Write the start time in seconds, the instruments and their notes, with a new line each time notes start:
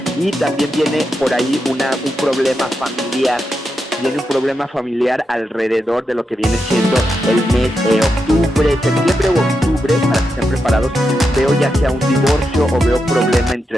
Already playing: string machine F#3 C#4
0.06 fretless electric bass B1, synth pluck B3 D4 F#4 C#5, clean electric guitar B3, string machine B3 D4, kick, snare, closed hi-hat, shaker
0.21 shaker
0.33 fretless electric bass B2, muted clean electric guitar stroke, snare, open hi-hat, shaker
0.47 synth pluck B3 D4 F#4 C#5, clean electric guitar E4, shaker
0.59 fretless electric bass B1, muted clean electric guitar stroke, kick, snare, closed hi-hat, shaker
0.74 snare, shaker
0.86 fretless electric bass B2, synth pluck B3 D4 F#4 E5, clean electric guitar D4, snare, open hi-hat, shaker
1.00 clean electric guitar C#4, snare, shaker
1.13 fretless electric bass B1, kick, snare, closed hi-hat, shaker
1.26 synth pluck B3 D4 F#4 C#5, snare, shaker
1.39 fretless electric bass B2, clean electric guitar B3, snare, open hi-hat, shaker
1.53 fretless electric bass B2, snare, shaker
1.66 fretless electric bass B1, muted clean electric guitar stroke, kick, snare, closed hi-hat, shaker
1.80 synth pluck B3 D4 F#4 C#5, clean electric guitar B3, snare, shaker
1.92 fretless electric bass B1, clean electric guitar C#4, snare, open hi-hat, shaker
2.06 snare, shaker
2.19 fretless electric bass C#2, string machine F3 G#3 F4, synth pluck G#3 C#4 F4 C#5, clean electric guitar C#4, kick, snare, closed hi-hat, shaker
2.33 snare, shaker
2.45 fretless electric bass C#3, muted clean electric guitar stroke, snare, open hi-hat, shaker
2.59 synth pluck G#3 C#4 F4 C#5, clean electric guitar B3, snare, shaker
2.72 fretless electric bass C#2, muted clean electric guitar stroke, kick, snare, closed hi-hat, shaker
2.86 snare, shaker
2.98 fretless electric bass C#3, synth pluck G#3 C#4 F4 C#5, clean electric guitar C#4, snare, open hi-hat, shaker
3.12 clean electric guitar B3, snare, shaker
3.25 fretless electric bass C#2, kick, snare, closed hi-hat, shaker
3.39 synth pluck G#3 C#4 F4 C#5, snare, shaker
3.51 fretless electric bass C#3, clean electric guitar C#4, snare, open hi-hat, shaker
3.65 fretless electric bass C#3, snare, shaker
3.78 fretless electric bass C#2, snare, closed hi-hat, shaker
3.92 synth pluck G#3 C#4 F4 C#5, clean electric guitar C#4, snare, shaker
4.04 fretless electric bass E2, string machine B2 E3 A3 E4, synth pluck A3 B3 E4 B4, muted clean electric guitar stroke, open hi-hat, shaker
4.18 clean electric guitar F#4, shaker
4.31 kick, snare
6.43 fretless electric bass F#2, synth pluck E3 F#3 A3 C#4 F#4, string machine F#3 A3 C#4 E4, supersaw synth B3 B4, clean electric guitar F#4, kick, closed hi-hat, crash, downlifter, shaker
6.58 muted clean electric guitar stroke, shaker
6.70 fretless electric bass F#3, supersaw synth A3 A4, clean electric guitar C#4, open hi-hat, shaker
6.84 synth pluck E3 F#3 A3 C#4 F#4, shaker
6.96 fretless electric bass F#2, clean electric guitar C#4, kick, clap, closed hi-hat, shaker
7.11 muted clean electric guitar stroke, clap, shaker
7.23 synth pluck E3 F#3 A3 C#4 F#4, fretless electric bass F#3, supersaw synth A3 A4, open hi-hat, shaker
7.37 clean electric guitar B3, shaker
7.50 fretless electric bass F#2, synth pluck E3 F#3 A3 C#4 F#4, muted clean electric guitar stroke, kick, closed hi-hat, shaker
7.64 clean electric guitar A3, shaker
7.76 fretless electric bass F#3, clean electric guitar B3, supersaw synth C#4 C#5, open hi-hat, shaker
7.90 synth pluck E3 F#3 A3 C#4 E4, fretless electric bass F#3, shaker
8.03 fretless electric bass G#1, kick, clap, closed hi-hat, shaker
8.17 clean electric guitar C#4, shaker
8.29 fretless electric bass A1, synth pluck E3 F#3 A3 C#4 G#4, muted clean electric guitar stroke, open hi-hat, shaker
8.43 clean electric guitar C#4, shaker
8.56 fretless electric bass B1, synth pluck D3 F#3 B3 C#4 F#4, string machine B3 D4, clean electric guitar B3, supersaw synth D4 D5, kick, closed hi-hat, shaker
8.70 shaker
8.83 fretless electric bass B2, supersaw synth E4 E5, muted clean electric guitar stroke, open hi-hat, shaker
8.96 synth pluck D3 F#3 B3 C#4 F#4, clean electric guitar B3, shaker
9.09 fretless electric bass B1, clean electric guitar D4, kick, clap, closed hi-hat, shaker
9.23 muted clean electric guitar stroke, clap, shaker
9.35 fretless electric bass B2, synth pluck D3 F#3 B3 C#4 F#4, supersaw synth C#4 C#5, open hi-hat, shaker
9.49 clean electric guitar C#4, shaker
9.62 fretless electric bass B1, synth pluck D3 F#3 B3 C#4 F#4, clean electric guitar B3, kick, closed hi-hat, shaker
9.76 shaker
9.89 fretless electric bass B2, supersaw synth C#4 C#5, muted clean electric guitar stroke, open hi-hat, shaker
10.03 fretless electric bass B2, synth pluck D3 F#3 B3 C#4 E4, clean electric guitar D4, shaker
10.15 fretless electric bass A1, muted clean electric guitar stroke, kick, clap, closed hi-hat, shaker
10.29 shaker
10.42 fretless electric bass B1, synth pluck D3 F#3 B3 C#4 F#4, clean electric guitar C#4, open hi-hat, shaker
10.56 clean electric guitar B3, shaker
10.68 fretless electric bass C#2, string machine F3 G#3 F4, synth pluck G#3 C#4 F4, clean electric guitar C#4, supersaw synth C#4 C#5, kick, closed hi-hat, shaker
10.83 muted clean electric guitar stroke, shaker
10.95 fretless electric bass C#3, clean electric guitar B3, supersaw synth B3 B4, open hi-hat, shaker
11.09 synth pluck G#3 C#4 F4, shaker
11.21 fretless electric bass C#2, clean electric guitar C#4, kick, clap, closed hi-hat, shaker
11.35 muted clean electric guitar stroke, clap, shaker
11.48 fretless electric bass C#3, synth pluck G#3 C#4 F4, supersaw synth B3 B4, open hi-hat, shaker
11.62 clean electric guitar B3, shaker
11.74 fretless electric bass C#2, synth pluck G#3 C#4 G#4, muted clean electric guitar stroke, kick, closed hi-hat, shaker
11.89 clean electric guitar G#3, shaker
12.01 fretless electric bass C#3, clean electric guitar B3, supersaw synth C#4 C#5, open hi-hat, shaker
12.15 fretless electric bass C#3, synth pluck G#3 C#4 G#4, shaker
12.28 fretless electric bass D2, kick, clap, closed hi-hat, shaker
12.42 clean electric guitar C#4, shaker
12.54 fretless electric bass E2, string machine B2 E3 E4, synth pluck G#3 B3 E4, muted clean electric guitar stroke, open hi-hat, shaker
12.68 clean electric guitar C#4, shaker
12.81 clean electric guitar E4, supersaw synth E4 E5, kick, closed hi-hat, shaker
12.95 shaker
13.07 fretless electric bass E3, supersaw synth F#4 F#5, muted clean electric guitar stroke, open hi-hat, shaker
13.21 synth pluck G#3 B3 F#4, clean electric guitar C#4, shaker
13.34 fretless electric bass E2, clean electric guitar B3, kick, clap, closed hi-hat, shaker
13.48 muted clean electric guitar stroke, clap, shaker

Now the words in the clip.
Y también viene por ahí una, un problema familiar viene un problema familiar alrededor de lo que viene siendo el mes eh, octubre, septiembre u octubre, para que estén preparados, veo ya sea un divorcio o veo problema entre